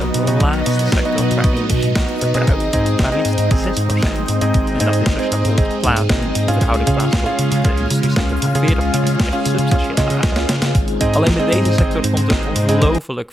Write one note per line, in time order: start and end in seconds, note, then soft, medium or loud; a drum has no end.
0.00 0.11 B1 medium
0.00 2.43 F#3 medium
0.00 0.24 B3 medium
0.00 2.43 B3 medium
0.00 0.24 D#4 medium
0.00 6.57 D#4 medium
0.00 0.24 F#4 medium
0.00 0.24 D#5 medium
0.00 closed hi-hat soft
0.14 0.26 B2 medium
0.14 closed hi-hat medium
0.27 0.39 B2 loud
0.27 0.63 B3 medium
0.27 0.63 D#4 medium
0.27 0.63 F#4 medium
0.27 0.63 D#5 loud
0.27 closed hi-hat soft
0.40 0.63 B1 loud
0.40 kick loud
0.40 closed hi-hat soft
0.53 closed hi-hat soft
0.66 0.88 B2 loud
0.66 1.02 B3 medium
0.66 1.02 D#4 medium
0.66 1.02 F#4 medium
0.66 1.02 D#5 medium
0.66 closed hi-hat medium
0.79 closed hi-hat soft
0.92 1.03 B1 loud
0.92 kick loud
0.92 snare loud
0.92 closed hi-hat medium
1.05 1.41 B3 medium
1.05 1.41 D#4 medium
1.05 1.41 F#4 medium
1.05 1.41 D#5 medium
1.05 closed hi-hat soft
1.18 1.29 B2 medium
1.18 closed hi-hat medium
1.31 1.42 B2 medium
1.31 closed hi-hat soft
1.44 1.55 B1 medium
1.44 1.63 B3 medium
1.44 1.63 D#4 medium
1.44 1.63 F#4 medium
1.44 1.63 D#5 medium
1.44 kick loud
1.44 closed hi-hat soft
1.57 closed hi-hat soft
1.70 1.81 B2 loud
1.70 kick medium
1.70 closed hi-hat medium
1.83 1.94 B2 medium
1.83 closed hi-hat soft
1.95 2.07 B1 medium
1.95 2.31 B3 medium
1.95 2.31 D#4 medium
1.95 2.31 F#4 medium
1.95 2.31 D#5 medium
1.95 kick loud
1.95 snare loud
1.95 closed hi-hat soft
2.08 closed hi-hat soft
2.21 2.33 B2 medium
2.21 closed hi-hat medium
2.34 2.45 B2 medium
2.34 2.70 C4 medium
2.34 2.70 D#4 medium
2.34 2.70 G#4 medium
2.34 2.70 D#5 loud
2.34 closed hi-hat soft
2.47 2.69 G#1 loud
2.47 12.98 G#3 medium
2.47 6.57 C4 medium
2.47 kick loud
2.47 closed hi-hat soft
2.60 closed hi-hat soft
2.73 2.95 G#2 loud
2.73 3.09 C4 medium
2.73 3.09 D#4 medium
2.73 3.09 G#4 medium
2.73 3.09 D#5 medium
2.73 kick medium
2.73 closed hi-hat medium
2.86 closed hi-hat soft
2.99 3.10 G#1 loud
2.99 kick loud
2.99 snare loud
2.99 closed hi-hat soft
3.12 3.48 C4 medium
3.12 3.48 D#4 medium
3.12 3.48 G#4 medium
3.12 3.48 D#5 loud
3.12 closed hi-hat soft
3.25 3.36 G#2 medium
3.25 closed hi-hat medium
3.38 3.49 G#2 medium
3.38 closed hi-hat soft
3.51 3.73 G#1 medium
3.51 3.70 C4 medium
3.51 3.70 D#4 medium
3.51 3.70 G#4 medium
3.51 3.70 D#5 medium
3.51 kick loud
3.51 closed hi-hat soft
3.64 closed hi-hat soft
3.77 3.88 G#2 medium
3.77 closed hi-hat medium
3.90 4.01 G#2 medium
3.90 closed hi-hat soft
4.03 4.25 G#1 medium
4.03 4.38 C4 medium
4.03 4.38 D#4 medium
4.03 4.38 G#4 medium
4.03 4.38 D#5 medium
4.03 kick loud
4.03 snare loud
4.03 closed hi-hat soft
4.16 closed hi-hat soft
4.28 4.39 G#2 medium
4.28 closed hi-hat medium
4.41 4.52 G#2 loud
4.41 4.77 C4 medium
4.41 4.77 D#4 medium
4.41 4.77 G#4 medium
4.41 4.77 D#5 loud
4.41 closed hi-hat medium
4.54 4.76 G#1 loud
4.54 kick loud
4.54 closed hi-hat medium
4.67 closed hi-hat soft
4.80 5.02 G#2 loud
4.80 5.16 C4 medium
4.80 5.16 D#4 medium
4.80 5.16 G#4 medium
4.80 5.16 D#5 medium
4.80 closed hi-hat medium
4.93 closed hi-hat medium
5.06 5.17 G#1 loud
5.06 kick loud
5.06 snare loud
5.06 closed hi-hat medium
5.19 5.55 C4 medium
5.19 5.55 D#4 medium
5.19 5.55 G#4 medium
5.19 5.55 D#5 loud
5.19 closed hi-hat soft
5.32 5.43 G#2 medium
5.32 closed hi-hat medium
5.45 5.56 G#2 loud
5.45 closed hi-hat medium
5.58 5.69 G#1 medium
5.58 5.77 C4 medium
5.58 5.77 D#4 medium
5.58 5.77 G#4 medium
5.58 5.77 D#5 medium
5.58 kick loud
5.58 closed hi-hat medium
5.71 closed hi-hat soft
5.84 5.95 G#2 loud
5.84 kick medium
5.84 closed hi-hat medium
5.96 6.07 G#2 medium
5.96 closed hi-hat medium
6.09 6.32 G#1 medium
6.09 6.45 C4 medium
6.09 6.45 D#4 medium
6.09 6.45 G#4 medium
6.09 6.45 D#5 medium
6.09 kick loud
6.09 snare loud
6.09 closed hi-hat medium
6.22 closed hi-hat soft
6.35 6.46 G#2 medium
6.35 closed hi-hat medium
6.48 6.59 G#2 loud
6.48 6.84 C#4 medium
6.48 6.84 F4 medium
6.48 6.84 G#4 medium
6.48 6.84 F5 loud
6.48 closed hi-hat medium
6.61 6.83 C#2 loud
6.61 10.71 C#4 medium
6.61 10.71 F4 medium
6.61 kick loud
6.61 closed hi-hat medium
6.74 closed hi-hat soft
6.87 7.09 C#3 loud
6.87 7.23 C#4 medium
6.87 7.23 F4 medium
6.87 7.23 G#4 medium
6.87 7.23 F5 loud
6.87 kick medium
6.87 closed hi-hat medium
7.00 closed hi-hat medium
7.13 7.24 C#2 loud
7.13 kick loud
7.13 snare loud
7.13 closed hi-hat medium
7.26 7.62 C#4 medium
7.26 7.62 F4 medium
7.26 7.62 G#4 medium
7.26 7.62 F5 loud
7.26 closed hi-hat soft
7.39 7.50 C#3 medium
7.39 closed hi-hat medium
7.52 7.63 C#3 medium
7.52 closed hi-hat medium
7.65 7.87 C#2 medium
7.65 7.84 C#4 medium
7.65 7.84 F4 medium
7.65 7.84 G#4 medium
7.65 7.84 F5 medium
7.65 kick loud
7.65 closed hi-hat medium
7.77 closed hi-hat soft
7.90 8.01 C#3 medium
7.90 closed hi-hat medium
8.03 8.14 C#3 medium
8.03 closed hi-hat medium
8.16 8.38 C#2 medium
8.16 8.52 C#4 medium
8.16 8.52 F4 medium
8.16 8.52 G#4 medium
8.16 8.52 F5 medium
8.16 kick loud
8.16 snare loud
8.16 closed hi-hat medium
8.29 closed hi-hat soft
8.42 8.53 C#3 medium
8.42 closed hi-hat loud
8.55 8.66 C#3 medium
8.55 8.91 C#4 medium
8.55 8.91 F4 medium
8.55 8.91 G#4 medium
8.55 8.91 F5 loud
8.55 closed hi-hat medium
8.68 8.90 C#2 loud
8.68 kick loud
8.68 closed hi-hat medium
8.81 closed hi-hat soft
8.94 9.16 C#3 loud
8.94 9.30 C#4 medium
8.94 9.30 F4 medium
8.94 9.30 G#4 medium
8.94 9.30 F5 medium
8.94 closed hi-hat loud
9.07 closed hi-hat medium
9.20 9.31 C#2 loud
9.20 kick loud
9.20 snare loud
9.20 closed hi-hat medium
9.33 9.68 C#4 medium
9.33 9.68 F4 medium
9.33 9.68 G#4 medium
9.33 9.68 F5 loud
9.33 closed hi-hat soft
9.46 9.57 C#3 medium
9.46 closed hi-hat loud
9.58 9.70 C#3 medium
9.58 closed hi-hat medium
9.71 9.82 C#2 medium
9.71 9.91 C#4 medium
9.71 9.91 F4 medium
9.71 9.91 G#4 medium
9.71 9.91 F5 medium
9.71 kick loud
9.71 closed hi-hat medium
9.84 closed hi-hat soft
9.97 10.08 C#3 medium
9.97 10.33 C#4 medium
9.97 10.33 F4 medium
9.97 10.33 G#4 medium
9.97 10.33 D#5 loud
9.97 kick medium
9.97 snare medium
9.97 closed hi-hat medium
10.10 10.21 C#3 medium
10.10 closed hi-hat medium
10.23 10.45 C#2 medium
10.23 kick loud
10.23 snare medium
10.23 closed hi-hat medium
10.36 10.73 C#4 medium
10.36 10.73 F4 medium
10.36 10.73 G#4 medium
10.36 10.73 F5 medium
10.36 snare medium
10.36 closed hi-hat soft
10.49 10.60 C#3 medium
10.49 snare medium
10.49 closed hi-hat loud
10.62 10.73 C#3 medium
10.62 snare medium
10.62 closed hi-hat medium
10.75 10.97 G#1 loud
10.75 12.98 C4 medium
10.75 12.98 D#4 medium
10.75 kick loud
10.75 closed hi-hat medium
10.88 closed hi-hat soft
11.01 11.23 G#2 loud
11.01 11.36 C4 medium
11.01 11.36 D#4 medium
11.01 11.36 G#4 medium
11.01 11.36 D#5 medium
11.01 kick medium
11.01 closed hi-hat loud
11.14 closed hi-hat medium
11.27 11.38 G#1 loud
11.27 kick loud
11.27 snare loud
11.27 closed hi-hat medium
11.39 11.75 C4 medium
11.39 11.75 D#4 medium
11.39 11.75 G#4 medium
11.39 11.75 D#5 loud
11.39 closed hi-hat soft
11.52 11.63 G#2 medium
11.52 closed hi-hat loud
11.65 11.76 G#2 loud
11.65 closed hi-hat medium
11.78 12.00 G#1 medium
11.78 11.98 C4 medium
11.78 11.98 D#4 medium
11.78 11.98 G#4 medium
11.78 11.98 D#5 medium
11.78 kick loud
11.78 closed hi-hat medium
11.91 closed hi-hat soft
12.04 12.15 G#2 medium
12.04 closed hi-hat loud
12.17 12.28 G#2 medium
12.17 closed hi-hat medium
12.30 12.52 G#1 medium
12.30 12.66 C4 medium
12.30 12.66 D#4 medium
12.30 12.66 G#4 medium
12.30 12.66 D#5 medium
12.30 kick loud
12.30 snare loud
12.30 closed hi-hat medium
12.43 closed hi-hat soft
12.56 12.67 G#2 medium
12.56 closed hi-hat loud
12.69 12.80 G#2 loud
12.69 12.98 C4 medium
12.69 12.98 D#4 medium
12.69 12.98 G#4 medium
12.69 12.98 D#5 loud
12.69 closed hi-hat medium
12.82 12.98 G#1 loud
12.82 kick loud
12.82 closed hi-hat medium
12.95 closed hi-hat soft